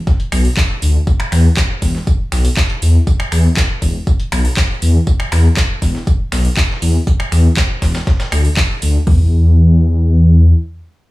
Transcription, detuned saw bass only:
0.32 B1
0.82 D2
1.32 E2
1.82 E1
2.32 B1
2.82 E2
3.32 E2
3.82 E1
4.32 B1
4.82 E2
5.32 E2
5.82 E1
6.32 B1
6.82 E2
7.32 E2
7.82 E1
8.32 D2
8.82 D2
9.07 E2

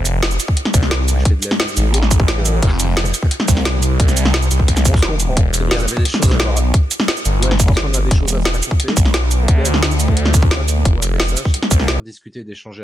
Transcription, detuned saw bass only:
Already playing: F1
0.74 C2
1.77 A1
2.63 F1
3.48 C2
4.00 C2
4.51 C2
5.02 F1
5.37 E1
6.23 B1
7.25 G1
8.11 E1
8.97 B1
9.48 D2
10.85 F1
11.71 C2

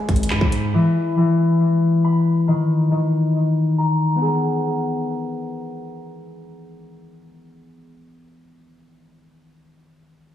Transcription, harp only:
Already playing: G#3 B5
0.30 B5
0.74 E3
1.17 E3
2.04 B5
2.48 D#3
2.91 D#3
3.78 A#5
4.16 B3
4.22 G#4
4.28 A#4

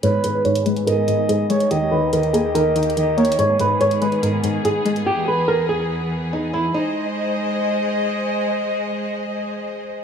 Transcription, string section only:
0.03 G#2 D#3 B3 G#4
1.71 D#2 D#3 A#3 G4
3.39 G#2 B3 G#4
5.06 E2 E3
6.74 G#3 G#4 C5 D#5

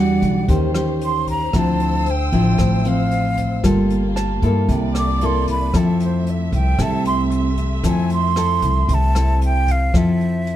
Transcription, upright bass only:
Already playing: E2
0.22 B1
0.48 D#2
1.54 D2
2.32 A1
2.59 A1
3.64 G1
4.42 G2
4.69 C2
5.74 F2
6.52 C2
6.79 C2
7.84 F2
8.62 C2
8.89 C2
9.94 F2

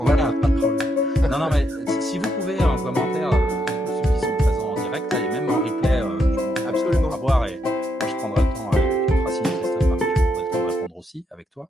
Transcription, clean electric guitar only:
Already playing: E4
2.97 F#4
3.32 A4
4.23 A4
5.12 F#4
5.49 E4
8.76 G4
9.11 A4
10.01 A4

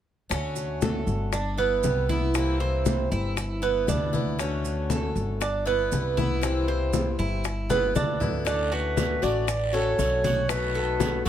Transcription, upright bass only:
0.30 D2
1.07 G1
1.83 C2
3.11 G1
3.88 D2
5.15 G1
5.92 C2
7.19 G1
7.95 D2
9.22 A1
9.98 B1
11.25 D#2

